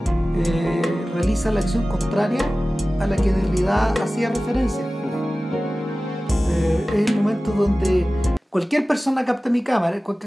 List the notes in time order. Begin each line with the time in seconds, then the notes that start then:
Already playing: A#2 A#3 F5
0.05 D#1 D#3 F#3 A#3 C#4 F4 C#5 D#5 D#6, kick, closed hi-hat
0.45 F#3, closed hi-hat
0.64 F1 D#3 F#3 A#3 C#4 F4
0.84 F#3 C#4 F4, cross-stick, closed hi-hat
1.23 F1 C#4, kick, closed hi-hat
1.43 F1
1.61 F#3, closed hi-hat
2.00 D#3 F#3 A#3 C#4 F#4, closed hi-hat
2.39 D#1 D#3 G3 A#3 C#4 F4 A#4 C#6, cross-stick, closed hi-hat
2.79 G1, closed hi-hat
3.17 G#1 D#3 G#3 A#3 C#4 F#4 A#4 F#5 G#5, kick, closed hi-hat, swell
3.56 C#4, closed hi-hat
3.75 G#1 D#3 G#3 A#3 C#4 G#4, kick
3.95 C#4 F#4 A#4, cross-stick, closed hi-hat
4.34 G#1 F#4, closed hi-hat
4.54 G#1
4.73 C#4
5.12 D#3 G#3 A#3 C#4 D#4
5.51 C#4 F#4 A#4
6.28 C#2 D#3 G#3 C4 C#4 F4 G#4 F5 G#5 C#6, kick, closed hi-hat, crash
6.88 C2, cross-stick
7.07 C4, snare, closed hi-hat
7.46 C2 G#3
7.66 C2
7.85 G#3 C4 F4, closed hi-hat
8.23 D#3 G#3 C4 C#4 F4, kick, closed hi-hat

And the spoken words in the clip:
eh, realiza la acción contraria a la que Derrida hacía referencia. Eh, es el momento donde cualquier persona capta mi cámara,